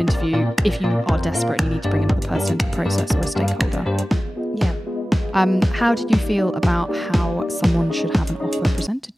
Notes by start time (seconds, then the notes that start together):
0.07 A#1 C4 F4 A#4 D5, kick
0.33 A#2 C4 F4 A#4 D5
0.58 A#1 C4 F4 A#4 D5, finger snap, kick
0.83 A#2 C4 F4 A#4 D5
1.09 F2 C4 F4 A#4 C5, kick
1.34 A#2 C4 F4 A#4 F5
1.59 A#1 C4 F4 A#4 D5, finger snap, kick
1.84 G1 A#3 D4 G4 D5
2.09 kick
2.22 closed hi-hat
2.34 G2 A#3 D4 G4 A#4
2.47 closed hi-hat
2.60 G1 A#3 D4 G4 F5, finger snap, kick
2.73 closed hi-hat
2.85 G2 A#3 D4 G4 D5
2.98 closed hi-hat
3.10 D2 A#3 D4 G4 D5, kick
3.23 closed hi-hat
3.35 G2 A#3 D4 G4 F5
3.48 closed hi-hat
3.60 G1 A#3 D4 G4 D5, finger snap, kick
3.73 closed hi-hat
3.85 G2 A#3 D4 G4 C5
3.99 closed hi-hat
4.11 G#3 B3 F4 G#4 B4 D#5, kick, snare
4.36 B3 F4 G#4 D#5
4.61 B3 F4 G#4, kick, snare
4.86 B3 F4 G#4 D#5
5.11 B3 F4 G#4 D#5, kick, snare
5.37 B3 F4 G#4 D#5
5.62 B3 F4 G#4 D#5, kick, snare
5.87 B3 F4 G#4 B4
6.12 G3 A#3 D#4 G4 D5, kick, snare
6.37 A#3 D#4 G4 D5
6.63 A#3 D#4 G4 D5, kick, snare
6.88 A#3 D#4 G4 D5
7.13 A#3 D#4 G4 D5, kick, snare
7.39 A#3 D#4 G4 D5
7.64 A#3 D#4 G4 D5, kick, snare
7.89 G#3 C#4 D#4 G#4 C#5 D#5
8.15 kick, snare
8.27 closed hi-hat
8.40 C#4 D#4 G#4 D#5
8.53 closed hi-hat
8.65 C#4 D#4 G#4 D#5, kick, snare
8.78 closed hi-hat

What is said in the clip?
interview, if you are desperate and you need to bring another person into the process or a stakeholder. Yeah. Um, how did you feel about how someone should have an offer presented